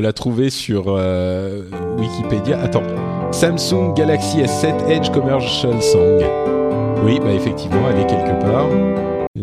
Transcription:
1.72 F2
1.98 F4
2.23 D4
2.47 F3 F4
2.73 A3
2.96 C3 D4
3.20 E2
3.46 F2
3.71 G2
3.96 F#4
4.22 D4
4.46 D3 F#4
4.72 B3
4.96 F#2
5.21 E2
5.46 D2
5.72 A4
5.97 D4
6.21 D3 G4
6.46 C4
6.71 A2 D4
6.96 C4
7.21 D4
7.46 D2
7.70 E2 E3 G3 C4 G4
7.96 F#4
8.21 C4
8.46 E3 G4
8.71 G3
8.96 E2 C4
9.19 D2

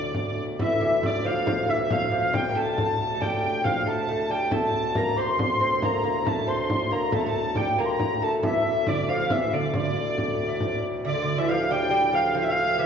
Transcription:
Already playing: D2 A2 D3 D5
0.14 frame drum
0.37 frame drum
0.58 D2 A2 E3 E5, frame drum
0.81 E3 E5, frame drum
1.02 D5 E5, frame drum
1.06 D5
1.24 F3 F5
1.46 F3, frame drum
1.68 E3 E5
1.90 F3 F5, frame drum
2.11 F3 F5, frame drum
2.18 E5
2.23 F5
2.33 G3 G5, frame drum
2.49 A#3
2.55 A3 A5
2.78 frame drum
3.00 A5
3.14 A3
3.21 G3 G5, frame drum
3.42 G5, frame drum
3.64 F3 F5, frame drum
3.86 A3 A5 A#5
3.92 A5
4.08 A3
4.30 G3 G5
4.51 A3 A5, frame drum
4.73 A5, frame drum
4.95 A#3 A#5, frame drum
5.17 C4 C6 D6, frame drum
5.21 C6
5.39 frame drum
5.60 C4 C6
5.82 D2 A2 A#3 A#5, frame drum
6.04 A#3, frame drum
6.25 A3 A5, frame drum
6.47 C4 C6
6.70 frame drum
6.91 A#3 A#5
7.12 A3 A5, frame drum
7.20 A#5
7.26 A3 A5
7.34 A#5, frame drum
7.41 A5
7.55 G3 G5, frame drum
7.78 A#3 A#5
7.85 C6
7.92 A#5
8.00 frame drum
8.22 A3 A5
8.43 E3 E5 F5, frame drum
8.48 E5
8.66 frame drum
8.87 D3 D5, frame drum
9.09 F3 F5
9.30 E3 E5, frame drum
9.53 D3 D5
9.73 D3 D5, frame drum
9.95 frame drum
10.18 frame drum
10.39 frame drum
10.48 E5
10.57 D5, frame drum
10.66 C5
10.73 D5
11.05 D2 A2 D3 D5 E5
11.10 D5
11.14 D3
11.22 D3
11.38 E3 E5
11.48 F3 F5
11.70 G3 G5
11.91 G3
12.13 F3 F5
12.34 F3 F5
12.43 E5
12.49 F3 F5
12.78 E3 E5

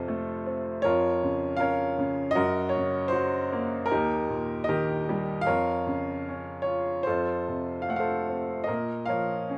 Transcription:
Already playing: F2 C3 F4 A4 C5
0.08 A3
0.46 C4
0.82 F2 F4 A#4 C#5
1.23 C#3
1.57 A#4 F5
1.61 C#4 C#5
1.99 C#3
2.31 D#5
2.35 F#2 F#4 A#4
2.69 C#5
2.77 C#3
3.08 C5
3.12 F#3 F#4
3.52 A#3
3.86 A#4
3.91 D#2 D#4 G4
4.29 A#2
4.64 D#5
4.69 D#3 G4 A#4
5.09 G3
5.41 F5
5.46 F2 A#4 C#5
5.87 C#3
6.29 C#4
6.62 C#5
6.67 F4
7.03 F4 A4 C5
7.09 F2
7.48 C3
7.82 F5
7.89 A3 F#5
7.96 A4 C5 F5
8.29 C4
8.64 A#4 D#5
8.68 A#2
9.06 F3 A#4 C#5 F5
9.49 C#4

